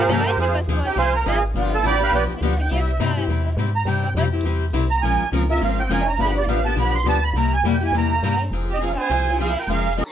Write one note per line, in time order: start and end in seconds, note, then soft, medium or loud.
0.00 0.10 C5 medium
0.09 0.37 G2 loud
0.09 0.20 C3 medium
0.09 0.20 F3 medium
0.09 0.20 A#3 medium
0.09 0.20 F4 medium
0.09 0.20 G4 medium
0.09 0.26 A#4 medium
0.09 0.27 F5 medium
0.09 0.25 G5 medium
0.09 0.27 A#5 medium
0.27 0.39 G4 medium
0.27 0.39 A#4 medium
0.27 0.38 C5 medium
0.27 0.38 G5 medium
0.37 0.66 F2 medium
0.37 0.58 F3 medium
0.37 0.58 C4 medium
0.37 0.58 D#4 medium
0.37 0.56 F4 medium
0.37 0.58 G#4 medium
0.37 0.55 G#4 medium
0.37 0.56 C5 medium
0.37 0.55 F5 medium
0.67 0.83 D#2 medium
0.67 0.79 F3 medium
0.67 0.79 C4 medium
0.67 0.79 D#4 loud
0.67 0.79 G#4 medium
0.84 0.90 D#2 soft
0.84 0.96 C4 medium
0.84 0.96 D#4 medium
0.84 0.98 G4 medium
0.84 0.96 G#4 medium
0.84 0.97 G5 medium
0.96 1.24 C2 medium
0.96 1.15 F3 medium
0.96 1.16 C4 medium
0.96 1.16 D#4 medium
0.96 1.16 G#4 medium
0.96 1.14 C5 medium
0.96 1.14 F5 medium
0.96 1.14 G#5 medium
0.96 1.14 C6 loud
1.15 1.26 A#4 medium
1.15 1.26 A#5 loud
1.26 1.54 G#1 medium
1.26 1.36 F3 loud
1.26 1.36 C4 medium
1.26 1.36 D#4 medium
1.26 1.36 G#4 loud
1.26 1.43 G#4 medium
1.26 1.43 D#5 medium
1.26 1.43 F5 medium
1.26 1.43 G#5 medium
1.54 1.83 G1 medium
1.54 1.74 D3 medium
1.54 1.74 F3 medium
1.54 1.74 B3 medium
1.54 1.74 D4 medium
1.54 1.74 G4 medium
1.74 1.85 A4 medium
1.74 1.85 A5 loud
1.83 2.11 A1 medium
1.83 1.94 D3 medium
1.83 1.94 F3 medium
1.83 1.94 B3 medium
1.83 1.94 D4 medium
1.83 1.94 G4 medium
1.83 2.02 G5 medium
1.83 2.01 B5 medium
1.83 2.01 D6 loud
1.88 2.02 D5 medium
2.00 2.12 B3 soft
2.00 2.13 D4 medium
2.00 2.12 G4 medium
2.00 2.13 B4 medium
2.00 2.14 F5 medium
2.00 2.13 G5 medium
2.00 2.13 B5 loud
2.12 2.28 B1 medium
2.12 2.32 D3 medium
2.12 2.32 F3 medium
2.12 2.32 B3 medium
2.12 2.32 D4 medium
2.12 2.32 G4 medium
2.12 2.24 G4 medium
2.12 2.24 B4 medium
2.12 2.24 D5 medium
2.12 2.24 G5 loud
2.41 2.69 D2 loud
2.41 2.52 D3 medium
2.41 2.53 F3 medium
2.41 2.52 B3 medium
2.41 2.53 D4 medium
2.41 2.53 G4 medium
2.60 2.71 G5 medium
2.71 2.99 C2 medium
2.71 2.90 C3 medium
2.71 2.90 G3 medium
2.71 2.90 C4 medium
2.71 2.90 E4 medium
2.71 2.90 G4 medium
2.71 3.00 E5 medium
3.00 3.27 G2 medium
3.00 3.10 C3 medium
3.00 3.10 G3 medium
3.00 3.11 C4 loud
3.00 3.11 E4 medium
3.00 3.11 G4 loud
3.17 3.29 C4 soft
3.17 3.29 E4 medium
3.17 3.28 G4 medium
3.28 3.56 E2 medium
3.28 3.48 C3 medium
3.28 3.48 G3 medium
3.28 3.48 C4 medium
3.28 3.48 E4 medium
3.28 3.49 G4 medium
3.57 3.85 G#2 loud
3.57 3.68 C3 medium
3.57 3.69 G3 medium
3.57 3.69 C4 medium
3.57 3.69 E4 medium
3.57 3.69 G4 loud
3.75 3.87 A#5 loud
3.85 4.14 G2 medium
3.85 4.05 C3 medium
3.85 4.06 G3 medium
3.85 4.06 C4 medium
3.85 4.06 E4 medium
3.85 4.06 G4 medium
3.85 4.14 G5 medium
4.15 4.43 F2 medium
4.15 4.27 C3 medium
4.15 4.27 G3 medium
4.15 4.27 C4 medium
4.15 4.27 E4 medium
4.15 4.27 G4 medium
4.32 4.44 C4 soft
4.32 4.45 E4 medium
4.32 4.44 G4 medium
4.44 4.72 E2 medium
4.44 4.64 C3 medium
4.44 4.64 G3 medium
4.44 4.64 C4 medium
4.44 4.64 E4 medium
4.44 4.64 G4 medium
4.73 5.02 C2 medium
4.73 4.84 C3 medium
4.73 4.84 G3 medium
4.73 4.84 C4 medium
4.73 4.84 E4 medium
4.73 4.84 G4 medium
4.90 5.02 A#5 loud
5.02 5.19 A#1 loud
5.02 5.22 F3 medium
5.02 5.22 G#3 medium
5.02 5.22 C#4 medium
5.02 5.23 F4 medium
5.02 5.23 A#4 medium
5.02 5.29 G#5 medium
5.20 5.26 A#1 soft
5.32 5.60 C#2 loud
5.32 5.43 F3 medium
5.32 5.43 G#3 medium
5.32 5.43 C#4 medium
5.32 5.43 F4 loud
5.32 5.43 A#4 medium
5.49 5.60 C#4 soft
5.49 5.61 F4 medium
5.49 5.60 A#4 medium
5.49 5.62 E5 loud
5.61 5.88 G#1 medium
5.61 5.80 F3 medium
5.61 5.80 G#3 medium
5.61 5.80 C#4 medium
5.61 5.80 F4 medium
5.61 5.80 A#4 medium
5.61 5.79 F5 medium
5.79 5.90 G5 loud
5.89 6.18 F1 medium
5.89 6.00 F3 medium
5.89 6.01 G#3 medium
5.89 6.01 C#4 medium
5.89 6.01 F4 medium
5.89 6.01 A#4 loud
5.89 6.07 G#5 medium
6.08 6.19 A#5 medium
6.19 6.45 G1 loud
6.19 6.38 D3 medium
6.19 6.38 F3 medium
6.19 6.38 B3 medium
6.19 6.38 D4 medium
6.19 6.38 G4 medium
6.19 6.36 B5 medium
6.37 6.48 D5 medium
6.46 6.75 A1 medium
6.46 6.59 D3 medium
6.46 6.59 F3 loud
6.46 6.59 B3 medium
6.46 6.59 D4 medium
6.46 6.59 G4 loud
6.46 6.65 F5 medium
6.65 6.76 B3 medium
6.65 6.76 D4 medium
6.65 6.76 G4 medium
6.65 6.77 A5 loud
6.76 7.03 B1 medium
6.76 6.96 D3 medium
6.76 6.96 F3 medium
6.76 6.96 B3 medium
6.76 6.96 D4 medium
6.76 6.96 G4 medium
6.76 6.94 B5 medium
6.95 7.06 C6 loud
7.04 7.33 D2 medium
7.04 7.16 D3 medium
7.04 7.17 F3 medium
7.04 7.17 B3 medium
7.04 7.17 D4 loud
7.04 7.17 G4 medium
7.09 7.24 A5 loud
7.24 7.35 B5 loud
7.33 7.62 C2 loud
7.33 7.54 C3 medium
7.33 7.54 G3 medium
7.33 7.54 A#3 medium
7.33 7.55 E4 medium
7.33 7.55 G4 medium
7.33 7.53 A#5 medium
7.54 7.65 G#5 loud
7.63 7.91 F2 medium
7.63 7.75 C3 medium
7.63 7.75 G3 loud
7.63 7.75 A#3 loud
7.63 7.75 E4 loud
7.63 7.76 G4 loud
7.68 7.82 G5 medium
7.81 7.93 A#3 medium
7.81 7.93 E4 medium
7.81 7.93 G4 medium
7.85 7.95 G#5 loud
7.92 8.21 E2 medium
7.92 8.12 C3 medium
7.92 8.13 G3 medium
7.92 8.13 A#3 medium
7.92 8.13 E4 medium
7.92 8.13 G4 medium
7.98 8.44 A#5 loud
8.23 8.51 G2 medium
8.23 8.33 C3 loud
8.23 8.33 G3 medium
8.23 8.33 A#3 loud
8.23 8.34 E4 medium
8.23 8.34 G4 loud
8.51 8.98 F1 medium
8.51 8.71 F3 medium
8.51 8.71 C4 medium
8.51 8.71 F4 medium
8.51 8.71 G#4 medium
8.70 8.80 G4 medium
8.70 8.83 D#5 medium
8.81 8.91 F3 medium
8.81 8.92 C4 medium
8.81 8.92 F4 medium
8.81 8.88 G#4 medium
8.81 8.92 G#4 medium
8.85 8.92 F5 medium
8.99 9.37 C5 medium
8.99 9.37 G#5 loud
9.10 9.56 C2 medium
9.10 9.26 F3 medium
9.10 9.26 C4 medium
9.10 9.26 F4 medium
9.10 9.26 G#4 medium
9.27 9.39 C4 soft
9.27 9.39 F4 soft
9.27 9.39 G#4 medium
9.40 9.50 F3 medium
9.40 9.50 C4 medium
9.40 9.50 F4 medium
9.40 9.55 G#4 medium
9.40 9.50 G#4 medium
9.40 9.57 F5 medium
9.59 9.69 A#4 medium
9.59 9.69 G5 medium
9.67 10.04 F1 loud
9.67 9.87 F3 medium
9.67 9.87 G#3 medium
9.67 9.88 C#4 medium
9.67 9.88 F4 medium
9.67 9.97 G#4 medium
9.67 9.88 A#4 medium
9.67 9.96 F5 loud
9.97 10.04 F3 medium
9.97 10.04 G#3 medium
9.97 10.04 C#4 medium
9.97 10.04 F4 medium
9.97 10.04 G#4 medium
9.97 10.04 A#4 medium
9.97 10.04 D#5 medium